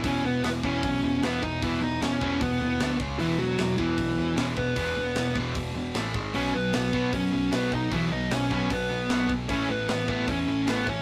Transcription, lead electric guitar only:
\new Staff \with { instrumentName = "Lead electric guitar" } { \time 4/4 \key e \major \tempo 4 = 152 <cis' cis''>8 <b b'>8 <b b'>8 <cis' cis''>4. <b b'>8 <dis' dis''>8 | <e e'>8 <dis' dis''>8 <cis' cis''>4 <b b'>4. r8 | <e e'>8 <fis fis'>4 <e e'>4. <cis' cis''>8 <b b'>8~ | <b b'>4. r2 r8 |
<cis' cis''>8 <b b'>8 <b b'>4 <cis' cis''>4 <b b'>8 <dis' dis''>8 | <e e'>8 <dis' dis''>8 <cis' cis''>8 <cis' cis''>8 <b b'>4. r8 | <cis' cis''>8 <b b'>8 <b b'>8 <b b'>8 <cis' cis''>4 <b b'>8 <cis' cis''>8 | }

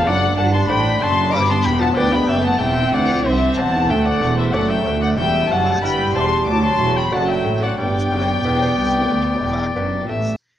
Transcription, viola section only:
\new Staff \with { instrumentName = "Viola section" } { \time 4/4 \key g \major \tempo 4 = 93 d'2 b4 b4 | c'4 c'4 a4 a4 | g4 g4 fis4 fis4 | b2.~ b8 r8 | }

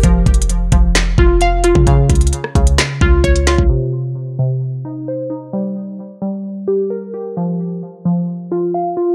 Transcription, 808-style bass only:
\new Staff \with { instrumentName = "808-style bass" } { \clef bass \time 4/4 \key c \minor \tempo 4 = 131 f,,8 f,,4 f,,4 f,,4~ f,,16 des16~ | des8 des,8 r8 des,8 r8 des,8 des,8. des,16 | r1 | r1 |
r1 | }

